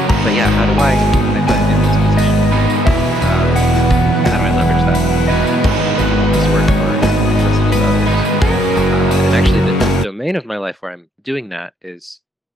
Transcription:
0.09 G#1 G#2 D#3 G#3 B3 D#4 B4 D#5 G#5 A#5 D#6, kick, crash
0.13 B4
0.28 tambourine
0.44 G#1 D#3 G#3, tambourine
0.78 G#2 D#3 G#3 G#5, open hi-hat, tambourine
0.97 snare
1.13 D#3 G#3, kick, tambourine
1.47 G#1 G#2 D#3 G#3 B3 G#5, snare, open hi-hat
1.82 D#3 G#3, tambourine
2.01 tambourine
2.17 G#2 D#3 G#3 B3 D#5, open hi-hat, tambourine
2.36 tambourine
2.52 G#2 D#3 G#3 B3 D#4 B4
2.70 tambourine
2.86 E1 E2 B2 E3 F#3 B3 E4 B4 E5 F#5, kick, open hi-hat
3.05 tambourine
3.21 E1 B2 E3 B3, tambourine
3.56 E2 B2 E3 F#5, open hi-hat, tambourine
3.74 snare
3.91 B2 E3 B3, kick, tambourine
4.24 E1 E2 B2 E3 E4 F#5, snare, open hi-hat
4.60 B2 E3, tambourine
4.79 tambourine
4.94 E2 B2 E3 E4, open hi-hat, tambourine
5.13 tambourine
5.28 B2 E3 F#3 B3 E4 B4 D#5
5.32 E2
5.47 tambourine
5.63 G#1 G#2 D#3 G#3 B3 D#4 B4 D#5 G#5 D#6, kick, crash
5.82 tambourine
5.98 G#1 D#3 G#3 B4, tambourine
6.33 G#2 D#3 G#3, open hi-hat, tambourine
6.68 D#3 G#3 C#5, kick, tambourine
7.02 G#1 G#2 D#3 G#3 B3 D#5, snare, open hi-hat
7.38 D#3 G#3, tambourine
7.55 tambourine
7.72 G#2 D#3 G#3 B3 B4, open hi-hat, tambourine
7.91 tambourine
8.06 G#2 D#3 G#3 B3 D#4 B4
8.25 tambourine
8.41 F#1 F#2 C#3 F#3 A#3 C#4 F#4 A#4 C#5 F#5 C#6, kick, open hi-hat, tambourine
8.59 tambourine
8.76 F#1 C#3 F#3, tambourine
9.10 F#2 C#3 F#3, open hi-hat, tambourine
9.29 snare, tambourine
9.45 C#3 F#3, kick, tambourine
9.74 G#4
9.80 F#1 F#2 C#3 F#3 A#3, snare, open hi-hat, tambourine

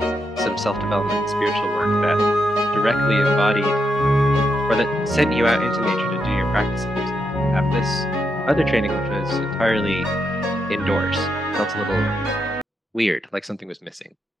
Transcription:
Already playing: D#3 A#3 F#4 D#5
0.01 F#3 A#3 A#4 D#5
0.37 F#3 A#3 F#4 A#4 D#5 A#5
0.55 G#2
0.60 G#3
0.64 G#4
0.69 G#1 D#5
0.73 G#2 G#3 G#4 B5
1.09 G#3 G#4 D#5
1.46 G#3 G#4 D#5
1.81 G#1 G#2 D#6
2.18 G#3 G#4 D#5
2.55 G#3 G#4 D#5
2.73 C#3
2.78 G#3
2.82 G#4
2.86 C#2 C#5 F6
2.90 C#3 G#3 G#4
3.25 G#3 G#4 C#5
3.62 G#3 G#4 C#5 C#6
3.99 C#2 C#3
4.34 G#3 G#4 C#5
4.53 B5
4.71 G#3 G#4 C#5 A#5
4.92 D#3
4.96 F#3
5.01 D#4
5.05 D#2 A#4 A#5
5.09 D#3 F#3 A#4
5.44 F#3 D#4 A#4 D#6
5.83 F#3 D#4 A#4 C#6
6.02 B2
6.07 F#3
6.11 D#4
6.16 B1 G#4 B5
6.21 B2 G#4
6.56 F#3 D#4 G#4
6.95 F#3 D#4 G#4 A#5
7.16 C#3
7.20 F#3
7.25 C#4
7.29 G#4
7.33 C#2 C#3 F#3 A#5
7.72 F#3 C#4 G#4
8.12 F#3 C#4 G#4 D#5 G#5
8.32 C#3
8.37 F3
8.41 C#4
8.46 C#3 G#4
8.51 C#2 F3 C#5
8.88 F3 C#4 G#4 A#4
9.09 B4
9.28 F3 C#4 G#4 A#4
9.50 F#2
9.55 A#3
9.59 C#4
9.64 F#1 A#4
9.68 F#2
10.04 A#3 C#5 D#5 A#5
10.42 A#3 C#5 A#5
10.79 F#1 F#2 C#4 A#4
11.15 A#3 D#4 G#4 C#5 A#5
11.54 A#3 C#4 F#4 C#5 A#5
11.73 G#2
11.77 B3
11.81 C#4
11.86 G#1 F4 G#4
11.91 G#2
12.08 C#4
12.25 B3 D#4 C#5 G#5

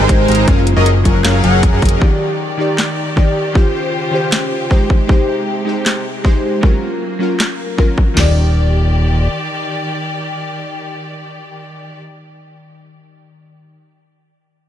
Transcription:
Already playing: C3 G#3 D#4 G4 C5
0.00 G#1 G#3 D#4 A#4 C5 G#5
0.08 G#3 D#4 G4 C5, kick, closed hi-hat
0.28 G#1 G#3 D#4 A#4 C5 A#5, closed hi-hat
0.32 closed hi-hat
0.35 closed hi-hat
0.46 F#1 F#3 A#3 C#4 F4 G#4 A#4 F5, kick, closed hi-hat
0.67 closed hi-hat
0.76 F#1 F#3 C#4 G#4 A#4 D#5
0.86 closed hi-hat
1.03 F#1 F#3 C#4 F4 G#4 A#4 F#5, kick, closed hi-hat
1.25 F#1 F#3 C#4 G#4 A#4 F5, snare, clap, closed hi-hat
1.44 F#1 F#3 C#4 G#4 A#4 F#5, closed hi-hat
1.63 kick, closed hi-hat
1.73 F#2 F#3 C#4 G#4 A#4 F#5
1.82 F#1 F#3 C#4 G#4 A#4 D#5, kick, closed hi-hat
1.85 closed hi-hat
1.89 closed hi-hat
1.99 D#3 D#4 G4 D5, kick
2.03 D5
2.57 D#3 D#4 G4
2.61 D5
2.78 snare, clap
3.16 D#3 D#4 G4 D5, kick
3.53 C#3 D#3 C#4 F4 G4 C5, kick
3.57 C5
4.11 D#3 C#4 F4 G4 C5
4.32 snare, clap
4.70 G#3 D#4 G4 C5, kick
4.90 C3 G#3, kick
5.07 G#3 D#4 G4 C5, kick
5.65 G#3 D#4 G4 C5
5.86 snare, clap
6.24 G#3 D#4 G4 C5, kick
6.61 F#3 A#3 C#4 F4, kick
6.65 A#4
7.19 F#3 C#4 F4
7.23 A#4
7.40 snare, clap
7.77 F#3 C#4 F4 A#4, kick
7.98 kick
8.14 D#1 D#3 D#4 G4 D5, snare, floor tom, crash
8.20 D5

